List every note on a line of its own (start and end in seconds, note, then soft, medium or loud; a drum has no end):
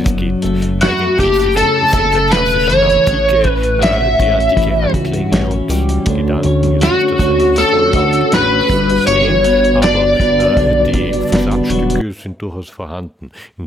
0.00 0.13 D3 medium
0.00 0.84 F#3 medium
0.00 0.13 B3 medium
0.00 0.13 D4 medium
0.04 0.36 F#1 loud
0.04 3.06 F#2 medium
0.04 kick loud
0.04 closed hi-hat medium
0.42 0.89 F#1 medium
0.42 1.17 A3 soft
0.42 closed hi-hat medium
0.62 closed hi-hat soft
0.81 1.93 E4 medium
0.81 1.20 F#4 medium
0.81 snare medium
0.81 closed hi-hat medium
1.17 1.64 F#1 loud
1.17 2.31 A3 medium
1.17 1.56 G4 medium
1.17 kick medium
1.17 closed hi-hat medium
1.40 closed hi-hat soft
1.56 3.14 C#3 medium
1.56 1.92 A4 medium
1.56 closed hi-hat medium
1.93 2.34 F#1 medium
1.93 3.80 E4 medium
1.93 2.32 A4 medium
1.93 kick medium
1.93 closed hi-hat medium
2.13 closed hi-hat soft
2.31 2.70 E1 medium
2.31 3.43 A3 medium
2.31 2.70 B4 medium
2.31 snare medium
2.31 closed hi-hat medium
2.68 2.99 G1 medium
2.68 3.83 E3 medium
2.68 3.49 C#5 medium
2.68 closed hi-hat soft
2.90 closed hi-hat soft
3.07 4.16 A1 loud
3.07 6.07 A2 medium
3.07 kick loud
3.07 closed hi-hat medium
3.44 4.19 C#4 medium
3.44 kick medium
3.44 closed hi-hat medium
3.49 3.84 B4 medium
3.63 closed hi-hat soft
3.80 4.94 F#4 medium
3.80 4.91 E5 medium
3.80 snare medium
3.80 closed hi-hat medium
4.19 4.49 A1 medium
4.19 5.32 C#4 medium
4.19 kick medium
4.19 closed hi-hat medium
4.40 closed hi-hat soft
4.56 4.87 A1 medium
4.56 6.07 E3 medium
4.56 kick medium
4.56 closed hi-hat medium
4.94 5.24 C#2 medium
4.94 6.82 F#4 medium
4.94 kick medium
4.94 closed hi-hat medium
5.14 closed hi-hat soft
5.32 5.62 A1 medium
5.32 6.45 C#4 medium
5.32 snare medium
5.32 closed hi-hat medium
5.51 closed hi-hat soft
5.69 5.99 C#2 medium
5.69 6.15 G3 medium
5.69 closed hi-hat medium
5.89 closed hi-hat soft
6.05 6.37 D2 loud
6.05 9.58 D3 medium
6.05 8.64 A3 medium
6.05 8.65 D4 medium
6.05 8.66 F#4 medium
6.05 kick loud
6.05 closed hi-hat medium
6.09 8.67 C#5 medium
6.43 6.89 D2 medium
6.43 7.19 C#4 medium
6.43 closed hi-hat medium
6.63 closed hi-hat soft
6.81 7.96 F#4 medium
6.81 7.60 F#4 medium
6.81 snare medium
6.81 closed hi-hat medium
7.19 7.64 D2 medium
7.19 8.32 C#4 medium
7.19 kick medium
7.19 closed hi-hat medium
7.40 closed hi-hat soft
7.56 8.77 A3 medium
7.56 8.35 A4 medium
7.56 closed hi-hat medium
7.93 8.24 D2 medium
7.93 9.12 F#4 medium
7.93 kick medium
7.93 closed hi-hat medium
8.13 closed hi-hat soft
8.32 8.62 A1 medium
8.32 8.78 C#4 medium
8.32 9.07 B4 medium
8.32 snare medium
8.32 closed hi-hat medium
8.67 9.00 G1 medium
8.67 9.08 G2 medium
8.67 12.01 G3 medium
8.67 12.01 D4 medium
8.67 12.01 F#4 medium
8.67 kick medium
8.67 closed hi-hat soft
8.72 12.01 B4 medium
8.89 closed hi-hat soft
9.07 10.16 G1 medium
9.07 12.01 G2 medium
9.07 9.78 C#5 medium
9.07 closed hi-hat medium
9.44 10.19 B3 medium
9.44 closed hi-hat medium
9.64 closed hi-hat soft
9.82 10.94 D4 medium
9.82 10.91 D5 medium
9.82 snare medium
9.82 closed hi-hat medium
10.20 10.50 G1 medium
10.20 11.32 B3 soft
10.20 kick medium
10.20 closed hi-hat medium
10.40 closed hi-hat soft
10.57 10.87 B1 loud
10.57 12.01 D3 medium
10.57 kick medium
10.57 closed hi-hat medium
10.94 11.24 G1 loud
10.94 12.01 D4 medium
10.94 kick medium
10.94 closed hi-hat medium
11.13 closed hi-hat soft
11.32 11.62 F#1 loud
11.32 12.01 B3 medium
11.32 snare medium
11.32 closed hi-hat medium
11.51 closed hi-hat soft
11.70 11.99 E1 medium
11.70 12.01 F#3 medium
11.70 closed hi-hat soft
11.90 closed hi-hat soft